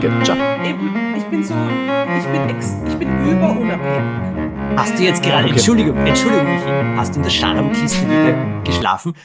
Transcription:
cello
0.02 A#2
0.21 C4
0.39 C#4
0.59 F3
0.76 G3
0.96 A#3
1.14 G#3
1.33 G3
1.51 A#2
1.69 C4
1.88 C#4
2.07 F3
2.25 C#3
2.44 A#2
2.63 G2
2.82 D#2
3.01 C2
3.24 F#3
3.44 A3
3.62 F3
3.80 C#3
3.98 A#2
4.16 F#2
4.34 D#2
4.52 C#2
4.71 G#3
4.87 A#3
5.05 F3
5.22 C#3
5.39 A#2
5.56 G2
5.73 D#2
5.92 C#2
6.10 C4
6.28 C#4
6.45 F3
6.63 C#3
6.81 A#2
6.99 F#2
7.17 F2
7.36 D#2
7.55 G#3
7.72 A#3
7.90 F#3
8.07 D#3
8.25 C3
8.44 G#2
8.64 F2

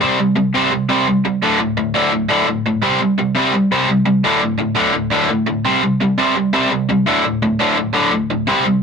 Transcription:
overdriven electric guitar
0.01 C3 G3 C4
0.19 C3 G3
0.36 C3 G3
0.54 C3 G3 C4
0.71 C3 G3
0.89 C3 G3 C4
1.07 C3 G3
1.25 C3 G3
1.43 D2 A2 D3
1.60 D2 A2
1.77 D2 A2
1.94 D2 A2 D3
2.12 D2 A2
2.29 D2 A2 D3
2.47 D2 A2
2.66 D2 A2
2.82 C3 G3 C4
3.00 C3 G3
3.18 C3 G3
3.35 C3 G3 C4
3.54 C3 G3
3.72 C3 G3 C4
3.89 C3 G3
4.06 C3 G3
4.24 D2 A2 D3
4.42 D2 A2
4.59 D2 A2
4.76 D2 A2 D3
4.93 D2 A2
5.11 D2 A2 D3
5.30 D2 A2
5.47 D2 A2
5.65 C3 G3 C4
5.83 C3 G3
6.01 C3 G3
6.18 C3 G3 C4
6.36 C3 G3
6.53 C3 G3 C4
6.71 C3 G3
6.89 C3 G3
7.06 D2 A2 D3
7.24 D2 A2
7.42 D2 A2
7.60 D2 A2 D3
7.78 D2 A2
7.94 D2 A2 D3
8.12 D2 A2
8.31 D2 A2
8.47 C3 G3 C4
8.65 C3 G3

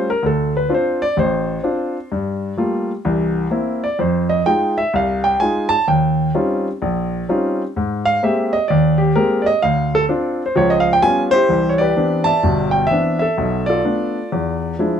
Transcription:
grand piano
0.10 A#4
0.23 D2 A4
0.57 B4
0.69 C4 D4 F4
0.74 C5
1.02 D5
1.17 A1 C5
1.63 C4 D4 F4
2.12 G2
2.57 G3 A3 A#3 F4
3.05 C2 E3
3.51 A#3 C4 E4
3.84 D5
3.99 F2 C5
4.29 D#5
4.46 G#3 D#4 F4 G5
4.78 E5
4.93 C2 F5
5.24 G5
5.40 G#3 D#4 F4 G#5
5.69 A5
5.88 D#2 G5
6.34 G3 C4 C#4 D#4 F4
6.82 A#1
7.29 G3 C4 C#4 D#4 F4
7.76 G#2
8.05 F5
8.23 G#3 A#3 C4 G4 E5
8.53 D#5
8.68 D#2 D5
8.98 G4
9.16 G#3 A#3 C4 G4 A#4
9.42 D5
9.46 D#5
9.62 D2 F5
9.95 A4
10.09 C4 D4 F4
10.46 C5
10.56 C#2 F3 C#5
10.70 D#5
10.80 F5
10.93 G5
11.02 G3 B3 C#4 F4 G#5
11.31 E4 G4 C5
11.49 C2 E3
11.69 C#5
11.78 G4 B4 D5
11.96 E3 B3 C4 D4
12.24 D5 E5 A5
12.43 G1 B2
12.71 G5
12.87 E3 E5
12.91 B3 C4 D4
13.19 A4 E5
13.37 B1 B2
13.66 F4 A4 D5
13.84 A3 B3 D4
14.32 E2
14.79 F3 G#3 D4 E4

